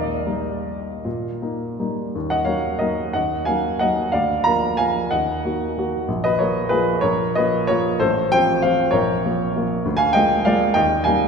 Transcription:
grand piano
Already playing: D#2 A#4 D#5
0.26 G3 A#3 D#4
1.05 A#2
1.42 A#3 D#4
1.79 G3 A#3 D#4
2.16 D#2
2.30 D#5 F#5
2.45 F#3 A#3 D#4 C#5 F5
2.79 F#3 A#3 D#4 A#4 D#5
3.13 D#2 D#5 F#5
3.45 F#3 A#3 D#4 F5 G#5
3.79 F#3 A#3 D#4 D#5 F#5
4.12 D2 D5 F5
4.44 F3 A#3 A#4 F5 A#5
4.77 F3 A#3 A#4 F5 G#5
5.11 D#2 D#5 F#5
5.45 D#3 A#3 F#4
5.77 D#3 A#3 F#4
6.08 A#1
6.24 B4 D#5
6.39 F3 A#3 F4 A#4 C#5
6.69 F3 A#3 F4 G#4 B4
7.01 A#1 A#4 C#5
7.35 F3 A#3 F4 B4 D#5
7.67 F3 A#3 F4 A#4 C#5
8.00 A1 A4 C5
8.32 F3 C4 F4 C5 G5
8.62 F3 C4 F4 C5 F5
8.91 A#1 A#4 C#5
9.25 F3 A#3 F4
9.56 F3 A#3 F4
9.85 D2
9.97 F5 G#5
10.13 G#3 A#3 F4 D#5 G5
10.45 G#3 A#3 F4 D5 F5
10.74 D#2 D#5 G5
11.04 G3 A#3 D#4 F5 G#5

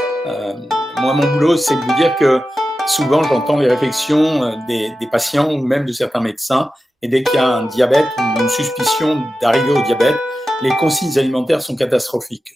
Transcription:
pipa
Already playing: B2
0.00 B4
0.71 A4
0.97 G4
1.22 B4
1.67 A4
1.82 A4
1.89 G4
2.57 A4
2.79 G4
3.01 E4
3.23 D3 D4
3.70 A3
7.25 B2 B4
7.68 A4
7.94 A4
8.18 G4
8.36 B4 D5
8.80 B4
8.86 A4
9.53 B4
9.75 G4
10.00 B4
10.47 A4
10.70 G4
12.20 F#4
12.46 F4

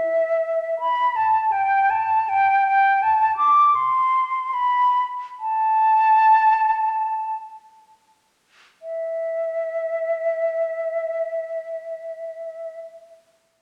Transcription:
flute
Already playing: E5
0.80 B5
1.16 A5
1.52 G5
1.90 A5
2.29 G5
2.67 G5
3.02 A5
3.37 D6
3.75 C6
4.54 B5
5.40 A5
8.82 E5

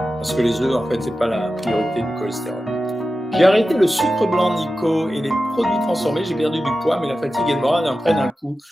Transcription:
grand piano
Already playing: D#2 A#4 D#5 F#5
0.28 D#3 F#4 A#4 D#5
0.64 A#3
0.99 D#3
1.33 F#3 D#5
1.67 D#3 C#5 F5
2.01 B2
2.33 D#4
2.67 B2 F#4 D#5
3.00 D#4
3.33 F#3 C#5 D#5 F#5
3.67 D#4
3.99 A2 C5 D#5 A5
4.32 A3 D#5 F5 C6
4.66 D#4
4.99 A3
5.31 C4 C6
5.63 A3 D#5 F5 A#5
6.00 A#2
6.33 A#3
6.65 F4 F5 A#5 C#6
7.02 A#3
7.35 A#2 D5 F5 A#5
7.72 D4
8.07 G#2 B4 D#5 G#5

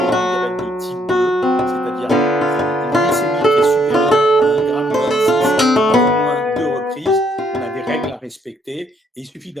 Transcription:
steel-string acoustic guitar
Already playing: F#3 F4
0.09 D2 F#4
0.59 D2
1.09 D2 F#4
1.42 C4
1.59 D2
2.09 G2 D3 B3 D4 F4
2.41 F4
2.59 G2
2.92 D4 F4
3.09 G2 F4
3.41 D4 A4
3.58 G2
3.62 D4
3.90 B3 F4
4.08 D2 A4
4.42 D4
4.58 D2
4.90 A3
4.94 C5
5.07 D2 A4
5.28 F4
5.40 F#3
5.44 D4
5.58 D2 C4
5.76 A3
5.90 F#3 B3
6.07 G2
6.56 G2
7.06 G2 G4
7.38 F4
7.55 G2
7.87 B3
8.03 G2

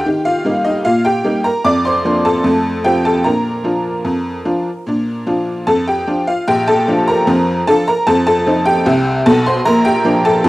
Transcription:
honky-tonk piano
0.06 D#3 G4
0.25 F4 F5
0.45 G3 A#3 D#4
0.65 D#4 D#5
0.85 A#2 F4 F5
1.05 G4 G5
1.24 G3 A#3 D#4
1.44 A#4 A#5
1.64 F2 D5 D6
1.85 C5 C6
2.05 F3 A#3 D4
2.25 A4 A5
2.44 F2 A3
2.84 F3 C4 F4 G4 G5
3.05 A4 A5
3.24 A#2 D4 A#4 A#5
3.64 F3 D4 F4
4.05 F2
4.45 F3 D4 F4
4.86 A#2 D4
5.27 F3 D4 F4
5.67 F2 A4 A5
5.88 G4 G5
6.07 F3 D4 F4
6.27 F4 F5
6.48 A#1 A#2 G4 G5
6.68 A4 A5
6.88 F3 D4 F4
7.08 A#4 A#5
7.27 F2 F3
7.67 F3 D4 F4 A4 A5
7.88 A#4 A#5
8.07 F2 F3 A4 A5
8.27 A4 A5
8.46 F3 C4 D#4
8.65 G4 G5
8.86 C2 C3
9.26 B1 B2 A4 A5
9.46 C5 C6
9.65 A#1 A#2 A#4 A#5
9.85 G4 G5
10.05 F3 A#3 D4
10.25 A4 A5
10.44 F2 F3

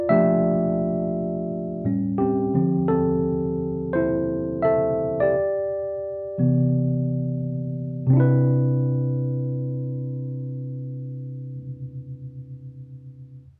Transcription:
tine electric piano
Already playing: F4 D5
0.09 F3 A3 D4 G4 E5
1.84 A2 G3 C#4
2.18 C4 G4
2.54 D3 F3 C4
2.88 C4 A4
3.93 E4 C5
4.62 A4 E5
5.20 G4 D5
6.38 C3 E3 B3
8.07 C3 C4
8.13 D4 E4
8.20 B4

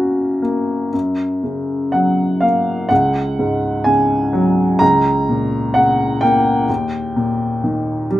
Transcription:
upright piano
Already playing: F#2 A#3 C#4 F#4
0.42 A#3
0.93 F#2
1.43 C#3
1.92 F#3 F#5
2.41 A#3 F5
2.89 C#2 F#5
3.39 G#2
3.84 C#3 G#5
4.33 F#3
4.79 C#2 A#5
5.29 A#2
5.74 C#3 F#5
6.21 A#3 G5
6.69 D#2
7.16 A#2
7.64 D#3
8.11 G3

